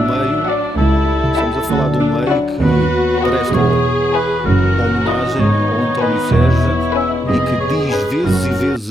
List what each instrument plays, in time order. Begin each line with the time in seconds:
Already playing: double bass section A1, cello section A2, french horn section F#3 D4, viola section D4, oboe E5
0.46 violin section F#4 D5 F#5, oboe D5
0.77 double bass section C#2, cello section C#2, french horn section G3 E4, viola section E4, oboe A4
1.38 violin section E4 E5 G5
1.69 cello section D2, double bass section D2, french horn section F#3 D4, viola section F#4
2.00 viola section D4
2.29 viola section E4, violin section F#4 D5 F#5
2.61 cello section D#2, double bass section D#2, french horn section F#3 B3, viola section F#4, oboe B4
3.21 violin section F#4 B4 F#5, oboe D#5
3.52 double bass section E1, cello section E2, french horn section E3, viola section G#4, oboe C#5
4.14 violin section E4 B4 G#5, oboe B4
4.45 double bass section F#1, cello section F#2, french horn section C#4, viola section F#4, oboe A#4
5.07 violin section E4 A#4 A#5, oboe D#5
5.38 double bass section G#1, cello section G#2, french horn section D#3 B3, viola section D#4, oboe C#5
6.00 violin section D#4 B4 G#5, oboe B4
6.32 double bass section E1, cello section E2, french horn section G#3, viola section E4, oboe C#5
6.94 violin section C#4 B4 G#5, oboe E5
7.27 double bass section F1, cello section F2, viola section G#4, oboe D#5
7.60 oboe C#5
7.92 violin section C#4 B4 G#5, oboe B4
8.25 double bass section F#1, cello section F#2, french horn section F#3 C#4, viola section F#4, oboe A#4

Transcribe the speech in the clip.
meio. Estamos a falar de um meio que presta homenagem ao António Sérgio Exato. e que diz vezes e vezes